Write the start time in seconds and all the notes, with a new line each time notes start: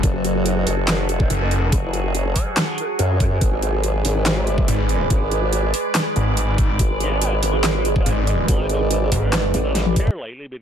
Already playing: F#3 F#4 G#4 A4
0.03 F#1, kick, closed hi-hat
0.25 closed hi-hat
0.46 closed hi-hat
0.67 F#1, open hi-hat
0.88 snare, clap, closed hi-hat
1.09 F1, closed hi-hat
1.20 kick
1.30 F#1, closed hi-hat
1.51 closed hi-hat
1.72 F#1, kick, closed hi-hat
1.93 closed hi-hat
2.15 closed hi-hat
2.36 kick, open hi-hat
2.57 snare, clap, closed hi-hat
2.78 closed hi-hat
2.99 F#2, closed hi-hat
3.20 kick, closed hi-hat
3.41 G#1 G#3 B4 D5, kick, closed hi-hat
3.62 closed hi-hat
3.84 closed hi-hat
4.05 G#1, open hi-hat
4.26 snare, clap, closed hi-hat
4.47 G1, closed hi-hat
4.58 kick
4.68 G#1, closed hi-hat
4.89 closed hi-hat
5.10 G#1, kick, closed hi-hat
5.31 closed hi-hat
5.53 closed hi-hat
5.74 open hi-hat
5.95 snare, clap, closed hi-hat
6.16 G#1, closed hi-hat
6.37 closed hi-hat
6.58 G#1, kick, closed hi-hat
6.79 G#1, kick, closed hi-hat
7.00 closed hi-hat
7.22 closed hi-hat
7.43 G#1, open hi-hat
7.64 snare, clap, closed hi-hat
7.85 G1, closed hi-hat
7.96 kick
8.06 G#1, closed hi-hat
8.27 closed hi-hat
8.48 G#1, kick, closed hi-hat
8.69 closed hi-hat
8.91 closed hi-hat
9.12 G#1, kick, open hi-hat
9.33 snare, clap, closed hi-hat
9.54 A1, closed hi-hat
9.75 snare, closed hi-hat
9.86 high tom
9.96 kick, closed hi-hat
10.07 mid tom